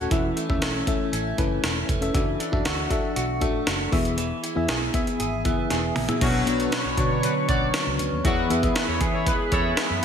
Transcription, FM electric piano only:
0.00 0.11 C#4 medium
0.00 0.14 F#4 medium
0.00 0.11 A4 medium
0.00 0.13 F#5 medium
0.11 0.83 E3 medium
0.11 0.46 C#4 medium
0.11 0.46 E4 medium
0.11 0.46 A4 medium
0.11 0.46 E5 medium
0.49 0.84 C#4 medium
0.49 0.84 E4 medium
0.49 0.84 A4 medium
0.49 0.84 E5 medium
0.87 1.34 C#4 medium
0.87 1.34 E4 medium
0.87 1.34 A4 medium
0.87 1.34 E5 medium
1.38 1.96 C#4 medium
1.38 1.96 E4 medium
1.38 1.96 A4 medium
1.38 1.97 B4 medium
2.01 2.13 C#4 medium
2.01 2.13 E4 medium
2.01 2.13 A4 medium
2.01 2.14 E5 medium
2.14 2.49 D4 medium
2.14 2.49 F#4 medium
2.14 2.49 A4 medium
2.14 2.50 E5 medium
2.52 2.87 D4 medium
2.52 2.87 F#4 medium
2.52 2.87 A4 medium
2.52 2.88 E5 medium
2.90 3.37 D4 medium
2.90 3.37 F#4 medium
2.90 3.37 A4 medium
2.90 3.37 E5 medium
3.41 3.92 D4 medium
3.41 3.92 F#4 medium
3.41 3.92 A4 medium
3.41 3.92 E5 medium
3.92 4.65 E3 medium
3.92 4.50 B3 medium
3.92 4.50 E4 medium
3.92 4.51 G#4 medium
3.92 4.51 E5 medium
4.55 4.91 B3 medium
4.55 4.91 E4 medium
4.55 4.91 G#4 medium
4.55 4.91 E5 medium
4.94 5.40 B3 medium
4.94 5.40 E4 medium
4.94 5.41 G#4 medium
4.94 5.41 E5 medium
5.45 6.03 B3 medium
5.45 6.03 E4 medium
5.45 6.03 G#4 medium
5.45 6.03 E5 medium
6.08 6.20 B3 medium
6.08 6.20 E4 medium
6.08 6.20 G#4 medium
6.08 6.21 E5 medium
6.21 6.94 B2 medium
6.21 6.44 B3 medium
6.21 6.45 D4 medium
6.21 6.45 F#4 medium
6.21 6.45 C#5 medium
6.46 6.93 B3 medium
6.46 6.93 D4 medium
6.46 6.93 F#4 medium
6.46 6.94 C#5 medium
6.97 7.90 D3 medium
6.97 7.90 B3 medium
6.97 7.91 F#4 medium
6.97 7.91 C#5 medium
8.24 8.97 E3 medium
8.24 8.48 B3 medium
8.24 8.48 E4 medium
8.24 8.48 G#4 medium
8.24 8.48 E5 medium
8.50 8.61 B3 medium
8.50 8.62 E4 medium
8.50 8.62 G#4 medium
8.50 8.62 E5 medium
8.62 9.55 B3 medium
8.62 9.56 E4 medium
8.62 9.56 G#4 medium
8.62 9.56 E5 medium
9.77 10.01 B5 medium

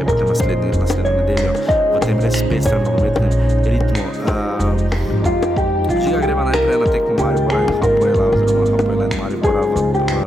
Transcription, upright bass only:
0.08 0.68 A#2 medium
0.72 1.49 F1 loud
2.01 2.46 A#1 medium
2.51 2.63 C#2 medium
2.66 3.10 A#2 loud
3.16 3.90 A#1 loud
4.59 5.04 F1 loud
5.10 5.21 G#1 medium
5.24 5.84 F2 medium
5.89 6.65 C2 medium
7.18 7.62 C#2 medium
7.68 7.80 F2 medium
7.82 8.27 G#2 medium
8.32 9.07 G#1 loud
9.76 10.20 C#2 medium

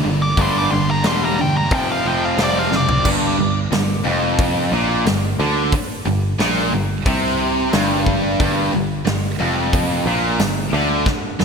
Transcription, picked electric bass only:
0.06 0.35 G1 medium
0.37 0.67 G1 loud
0.72 1.01 G1 loud
1.05 1.71 E1 loud
1.71 2.01 F1 loud
2.05 2.35 F1 medium
2.38 2.68 F1 loud
2.72 3.02 F#1 medium
3.05 3.36 G1 loud
3.39 3.70 G1 medium
3.72 4.03 G1 medium
4.05 4.68 F1 loud
4.72 5.03 A#1 medium
5.06 5.37 G1 medium
5.40 5.70 D2 loud
5.73 muted picked electric bass stroke soft
6.05 6.37 G1 medium
6.39 6.70 A#1 loud
6.73 7.04 G1 medium
7.06 7.69 C2 loud
7.74 8.36 G1 medium
8.40 8.71 G1 medium
8.75 9.05 G1 medium
9.07 9.38 G1 medium
9.41 10.03 F1 medium
10.06 10.37 A#1 loud
10.39 10.71 G1 medium
10.73 11.04 D2 loud
11.06 muted picked electric bass stroke soft
11.41 11.45 G1 medium

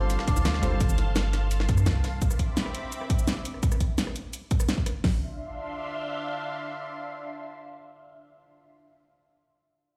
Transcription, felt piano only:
0.00 0.62 G3 medium
0.00 0.62 C4 medium
0.00 0.63 D4 medium
0.00 0.63 F4 medium
0.00 0.64 C5 medium
0.62 0.78 G3 loud
0.62 0.78 C4 medium
0.62 0.78 D4 medium
0.62 0.79 F4 medium
0.62 0.79 C5 loud

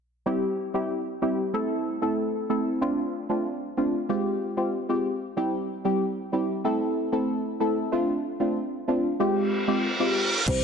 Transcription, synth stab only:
0.26 0.44 G3 medium
0.26 0.44 C4 medium
0.26 0.44 E4 medium
0.26 0.45 G4 loud
0.74 0.92 G3 medium
0.74 0.92 C4 medium
0.74 0.92 E4 medium
0.74 0.92 G4 medium
1.22 1.40 G3 medium
1.22 1.40 C4 medium
1.22 1.40 E4 medium
1.22 1.40 G4 medium
1.53 1.98 A3 medium
1.53 1.98 C4 medium
1.53 1.98 E4 medium
1.53 1.98 A4 loud
2.02 2.46 A3 medium
2.02 2.46 C4 medium
2.02 2.46 E4 medium
2.02 2.46 A4 medium
2.49 2.79 A3 medium
2.49 2.79 C4 medium
2.49 2.79 E4 medium
2.49 2.79 A4 medium
2.81 3.00 A3 medium
2.81 3.00 C4 medium
2.81 3.00 D4 medium
2.81 3.00 F4 loud
3.29 3.47 A3 medium
3.29 3.48 C4 medium
3.29 3.48 D4 medium
3.29 3.48 F4 medium
3.77 3.95 A3 medium
3.77 3.95 C4 medium
3.77 3.96 D4 medium
3.77 3.96 F4 medium
4.09 4.53 G#3 medium
4.09 4.53 C4 medium
4.09 4.53 F4 medium
4.09 4.54 G4 loud
4.57 4.75 G#3 medium
4.57 4.75 C4 medium
4.57 4.75 F4 medium
4.57 4.75 G4 medium
4.89 5.07 G#3 medium
4.89 5.07 C4 medium
4.89 5.07 F4 medium
4.89 5.07 G4 medium
5.37 5.55 G3 loud
5.37 5.55 C4 medium
5.37 5.55 E4 medium
5.37 5.55 G4 loud
5.84 6.03 G3 medium
5.84 6.03 C4 medium
5.84 6.03 E4 medium
5.84 6.03 G4 medium
6.32 6.51 G3 medium
6.32 6.51 C4 medium
6.32 6.51 E4 medium
6.32 6.51 G4 medium
6.64 7.08 A3 medium
6.64 7.09 C4 medium
6.64 7.09 E4 medium
6.64 7.09 A4 loud
7.12 7.56 A3 medium
7.12 7.56 C4 medium
7.12 7.57 E4 medium
7.12 7.57 A4 medium
7.60 7.90 A3 medium
7.60 7.90 C4 medium
7.60 7.90 E4 medium
7.60 7.90 A4 medium
7.92 8.10 A3 medium
7.92 8.10 C4 medium
7.92 8.10 D4 medium
7.92 8.10 F4 loud
8.40 8.58 A3 medium
8.40 8.58 C4 medium
8.40 8.58 D4 medium
8.40 8.58 F4 medium
8.88 9.06 A3 medium
8.88 9.06 C4 medium
8.88 9.06 D4 medium
8.88 9.06 F4 medium
9.20 9.64 G#3 medium
9.20 9.64 C4 medium
9.20 9.64 F4 medium
9.20 9.64 G4 loud
9.67 9.86 G#3 medium
9.67 9.86 C4 medium
9.67 9.86 F4 medium
9.67 9.86 G4 medium
9.99 10.18 G#3 medium
9.99 10.18 C4 medium
9.99 10.18 F4 medium
9.99 10.18 G4 medium
10.47 10.64 G3 loud
10.47 10.64 C4 medium
10.47 10.64 E4 medium
10.47 10.64 G4 loud

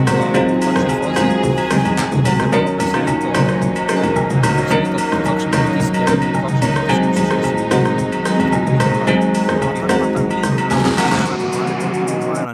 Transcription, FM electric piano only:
0.00 0.34 F#3 loud
0.00 0.34 G#3 loud
0.00 0.35 C4 loud
0.00 0.35 D#4 loud
0.00 2.26 F#4 loud
0.00 1.78 G#4 loud
0.00 2.54 A#4 loud
0.34 1.00 F#3 loud
0.34 1.00 G#3 loud
0.34 1.00 C4 loud
0.34 1.01 D#4 loud
0.34 1.01 F4 loud
1.16 1.60 F#3 medium
1.16 1.60 G#3 medium
1.16 1.60 C4 medium
1.16 1.61 D#4 medium
1.16 1.61 F4 loud
1.70 2.15 F#3 medium
1.70 2.15 G#3 medium
1.70 2.15 C4 medium
1.70 2.15 D#4 medium
1.70 1.78 G4 medium
1.78 2.19 G#4 medium
2.25 2.47 F#3 medium
2.25 2.47 G#3 medium
2.25 2.48 C4 medium
2.25 2.48 D#4 medium
2.25 2.48 F#4 medium
2.52 2.85 F#3 loud
2.52 2.86 A#3 loud
2.52 2.86 C#4 loud
2.52 2.86 D#4 loud
2.52 2.86 A#4 loud
2.94 3.26 F#3 medium
2.94 3.27 A#3 medium
2.94 3.27 C#4 medium
2.94 3.27 D#4 medium
2.94 3.27 F4 medium
3.34 3.78 F#3 medium
3.34 3.78 A#3 medium
3.34 3.79 C#4 medium
3.34 3.79 D#4 medium
3.34 3.79 C5 loud
3.89 4.55 F#3 medium
3.89 4.55 A#3 medium
3.89 4.55 C#4 medium
3.89 4.55 D#4 medium
3.89 3.96 G#4 medium
3.96 4.59 A#4 loud
4.70 5.36 F#3 loud
4.70 5.37 A#3 loud
4.70 5.37 C#4 loud
4.70 5.37 D#4 loud
4.70 5.37 A#4 loud
5.52 5.96 F#3 medium
5.52 5.97 A#3 medium
5.52 5.97 C#4 medium
5.52 5.97 D#4 medium
5.52 5.97 C#5 loud
6.07 6.14 F3 medium
6.07 6.51 A#3 medium
6.07 6.51 C#4 medium
6.07 6.52 D#4 medium
6.07 6.52 A#4 loud
6.13 6.54 F#3 medium
6.61 6.84 F#3 medium
6.61 6.84 A#3 medium
6.61 6.84 C#4 medium
6.61 6.84 D#4 medium
6.61 6.84 C#5 medium
6.89 7.22 F#3 loud
6.89 7.22 G#3 loud
6.89 7.22 C4 loud
6.89 7.22 D#4 loud
6.89 7.22 G#4 loud
7.30 7.63 F#3 medium
7.30 7.63 G#3 medium
7.30 7.63 C4 medium
7.30 7.63 D#4 medium
7.30 7.63 G#4 medium
7.70 8.15 F#3 medium
7.70 8.15 G#3 medium
7.70 8.15 C4 medium
7.70 8.15 D#4 medium
7.70 8.15 F#4 loud
8.25 8.91 F#3 medium
8.25 8.91 G#3 medium
8.25 8.32 B3 medium
8.25 8.92 D#4 medium
8.25 8.92 G#4 loud
8.32 8.95 C4 medium
9.07 9.73 F#3 loud
9.07 9.73 G#3 loud
9.07 9.73 C4 loud
9.07 9.73 D#4 loud
9.07 9.74 G#4 loud
9.89 10.33 F#3 medium
9.89 10.33 G#3 medium
9.89 10.33 C4 medium
9.89 10.33 D#4 medium
9.89 10.34 F#4 loud
10.71 10.97 C4 medium
10.71 10.97 G#4 medium
10.71 10.96 G#5 medium
10.99 11.12 A#4 medium
10.99 11.24 F#5 medium
11.13 11.39 D#4 medium
11.13 11.39 C5 medium
11.25 12.47 D#3 medium
11.25 12.47 F#3 medium
11.25 12.47 A#3 medium
11.25 12.47 C#4 medium
11.25 12.47 F#4 medium

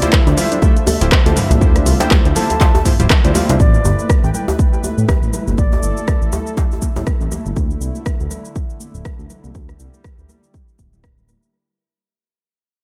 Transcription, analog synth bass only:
0.27 0.33 D2 medium
1.01 1.08 D1 medium
1.26 1.33 D2 medium
1.51 1.57 C2 loud
1.61 1.78 D2 loud
1.86 1.95 C2 medium
2.25 2.32 D2 medium
2.99 3.06 D1 medium
3.24 3.31 D2 medium
3.49 3.56 C2 medium
3.60 3.77 A1 loud
3.85 3.93 G1 medium
4.24 4.30 A1 medium
4.98 5.04 A2 medium
5.22 5.29 A1 medium
5.48 5.54 G1 medium
5.58 5.75 A1 loud
5.83 5.92 G1 medium
6.22 6.28 A1 medium
6.96 7.03 A2 medium
7.21 7.28 A1 medium
7.46 7.52 G1 medium
7.57 7.73 D2 medium
7.81 7.90 C2 medium
8.20 8.27 D2 medium
8.95 9.01 D1 medium
9.19 9.26 D2 medium
9.44 9.51 C2 medium
9.55 9.72 D2 medium
9.80 9.88 C2 medium
10.19 10.25 D2 medium
10.79 11.34 D1 medium

